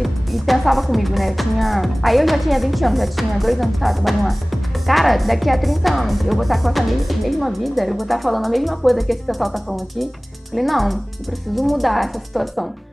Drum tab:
HH |xxoxxxoxxxoxxxox|xxoxxxoxxooxxxox|xxoxxxoxxxoxxxox|xxoxxxoxxooxxxox|
CP |----x----x--x---|----x-------x---|----x----x--x---|----x-------x---|
SD |----------r-----|-----r-r--------|----------r-----|-----r-r----oo-o|
BD |o---o---o---o---|o---o---o---o---|o---o---o---o---|o---o-o-o-o-o---|

HH |xx-xxx-xxx-xxx-x|xx-xxx-xxx-xxx-x|xx-xxx-xxx-xxx-x|
CP |----------------|----------------|----------------|
SD |----------------|----------------|----------------|
BD |----------------|----------------|----------------|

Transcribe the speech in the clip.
e pensava comigo, né? Eu tinha. Aí eu já tinha 20 anos, já tinha dois anos que estava trabalhando lá. Cara, daqui a 30 anos eu vou estar com essa mesma vida, eu vou estar falando a mesma coisa que esse pessoal está falando aqui. falei, não, eu preciso mudar essa situação.